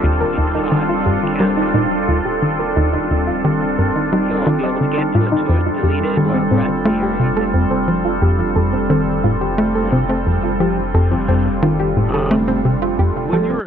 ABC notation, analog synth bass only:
X:1
M:4/4
L:1/8
Q:1/4=88
K:Fmix
V:1 name="Analog synth bass" clef=bass
E,, E,, E, G,, G, B,, E,, E, | E,, E,, E, G,, G, E, D, A,, | F,, F,, E, A,, A, C, F,, F, | F,, F,, E, A,, A, C, F,, F, |
F,, F,, E, A,, A, C, F,, F, |]